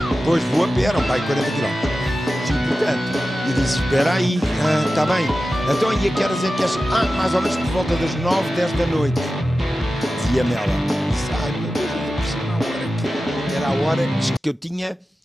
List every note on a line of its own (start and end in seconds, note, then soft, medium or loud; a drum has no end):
0.00 0.31 B2 medium
0.00 0.32 F#3 medium
0.00 0.30 B3 medium
0.11 kick loud
0.11 snare loud
0.11 open hi-hat medium
0.32 0.75 F#3 medium
0.32 0.74 B3 loud
0.37 0.77 B2 medium
0.53 snare loud
0.53 open hi-hat medium
0.53 tambourine medium
0.76 kick medium
0.97 1.61 A2 medium
0.97 1.62 E3 loud
0.97 1.21 E5 loud
0.97 kick loud
0.97 snare loud
0.97 crash loud
1.02 1.61 A3 loud
1.22 1.43 G5 loud
1.40 1.64 A5 medium
1.40 snare loud
1.40 open hi-hat medium
1.40 tambourine loud
1.62 1.84 E3 medium
1.62 1.83 A3 medium
1.62 1.85 B5 loud
1.67 1.83 A2 medium
1.83 2.47 B2 medium
1.83 2.49 F#3 loud
1.83 2.07 B5 loud
1.83 kick loud
1.83 snare loud
1.83 open hi-hat medium
1.88 2.50 B3 loud
2.06 2.28 A5 loud
2.06 kick medium
2.27 2.51 B5 loud
2.27 snare loud
2.27 open hi-hat medium
2.27 tambourine loud
2.49 3.12 B2 medium
2.49 3.14 F#3 medium
2.49 4.19 F#5 medium
2.49 kick loud
2.54 3.15 B3 loud
2.71 snare loud
2.71 open hi-hat medium
3.13 3.77 B2 medium
3.13 3.78 F#3 medium
3.13 snare loud
3.13 open hi-hat medium
3.13 tambourine loud
3.19 3.76 B3 loud
3.57 kick loud
3.57 snare loud
3.57 open hi-hat medium
3.77 4.21 F#3 medium
3.77 4.20 B3 medium
3.77 kick medium
3.83 4.22 B2 medium
3.99 snare loud
3.99 open hi-hat medium
3.99 tambourine loud
4.42 5.06 A2 medium
4.42 5.08 E3 medium
4.42 kick loud
4.42 snare loud
4.42 open hi-hat medium
4.48 5.06 A3 loud
4.65 5.09 E5 loud
4.85 snare loud
4.85 open hi-hat medium
4.85 tambourine medium
5.08 5.30 E3 medium
5.08 5.28 A3 loud
5.08 5.28 C5 loud
5.13 5.30 A2 medium
5.29 5.93 B2 loud
5.29 5.51 B4 medium
5.29 kick loud
5.29 snare loud
5.29 open hi-hat medium
5.33 5.95 F#3 loud
5.33 5.96 B3 loud
5.52 5.92 D5 loud
5.52 kick medium
5.73 snare loud
5.73 open hi-hat medium
5.73 tambourine loud
5.94 6.57 B2 medium
5.94 6.59 F#3 medium
5.94 kick loud
5.99 6.60 B3 loud
6.16 6.46 D#5 loud
6.16 snare loud
6.16 open hi-hat medium
6.46 6.77 D5 loud
6.58 7.01 B2 medium
6.58 7.02 F#3 medium
6.58 snare loud
6.58 open hi-hat medium
6.58 tambourine loud
6.64 7.03 B3 medium
6.77 6.98 D#5 loud
6.81 kick medium
6.98 7.65 E2 medium
6.98 7.61 E5 loud
6.98 snare loud
6.98 open hi-hat medium
7.03 7.66 B2 loud
7.03 kick loud
7.07 7.64 E3 loud
7.45 snare loud
7.45 open hi-hat medium
7.45 tambourine loud
7.65 7.87 B2 medium
7.65 7.86 E3 medium
7.65 kick medium
7.71 7.86 E2 medium
7.87 8.09 E2 medium
7.87 8.09 B2 medium
7.87 8.10 E3 loud
7.87 kick loud
7.87 crash loud
7.87 crash medium
8.10 8.27 E2 medium
8.10 8.27 B2 medium
8.30 8.73 A2 medium
8.30 8.74 E3 loud
8.30 8.75 A3 loud
8.30 snare loud
8.30 tambourine loud
8.30 crash medium
8.74 8.94 E2 loud
8.74 8.95 B2 medium
8.74 8.96 E3 loud
8.74 kick loud
8.74 crash medium
8.95 9.13 E2 medium
8.95 9.13 B2 medium
9.16 9.38 G2 loud
9.16 9.39 D3 loud
9.16 9.39 G3 loud
9.16 snare loud
9.16 tambourine loud
9.16 crash medium
9.39 9.56 E2 medium
9.39 9.56 B2 medium
9.59 9.81 E2 medium
9.59 9.80 B2 loud
9.59 9.81 E3 loud
9.59 kick loud
9.59 crash medium
9.81 10.24 A2 loud
9.81 10.24 E3 medium
9.81 10.25 A3 loud
9.81 kick loud
10.01 snare loud
10.01 tambourine loud
10.01 crash medium
10.24 10.44 E2 loud
10.24 10.46 B2 loud
10.24 10.47 E3 loud
10.24 kick loud
10.46 muted distorted electric guitar stroke medium
10.46 crash medium
10.66 11.10 G2 medium
10.66 11.10 D3 loud
10.66 11.10 G3 medium
10.66 kick loud
10.88 snare loud
10.88 tambourine loud
10.88 crash medium
11.11 11.31 B2 medium
11.11 11.32 F#3 medium
11.11 11.33 B3 medium
11.11 kick loud
11.31 11.53 A2 loud
11.31 11.54 E3 loud
11.31 11.54 A3 loud
11.31 kick loud
11.31 crash medium
11.55 11.72 A2 medium
11.55 11.72 E3 medium
11.75 12.17 D3 medium
11.75 12.18 A3 loud
11.75 12.19 D4 loud
11.75 snare loud
11.75 tambourine loud
11.75 crash medium
12.18 12.39 A2 loud
12.18 12.39 E3 loud
12.18 12.40 A3 loud
12.18 kick loud
12.18 crash medium
12.41 12.58 A2 medium
12.41 12.58 E3 medium
12.60 12.82 C3 medium
12.60 12.83 G3 loud
12.60 12.83 C4 loud
12.60 snare loud
12.60 tambourine loud
12.60 crash medium
12.84 13.01 A2 medium
12.84 13.01 E3 medium
13.04 13.25 A2 medium
13.04 13.26 E3 loud
13.04 13.26 A3 loud
13.04 snare medium
13.15 snare medium
13.26 13.68 D3 loud
13.26 13.69 A3 loud
13.26 13.69 D4 loud
13.26 snare medium
13.37 snare medium
13.47 high tom medium
13.47 tambourine loud
13.58 high tom medium
13.68 13.90 A2 loud
13.68 13.90 E3 loud
13.68 13.91 A3 loud
13.68 high tom loud
13.79 mid tom medium
13.90 14.37 C3 loud
13.90 14.37 G3 medium
13.90 14.37 C4 loud
13.90 mid tom medium
14.00 mid tom medium
14.12 mid tom loud
14.23 mid tom medium
14.34 mid tom loud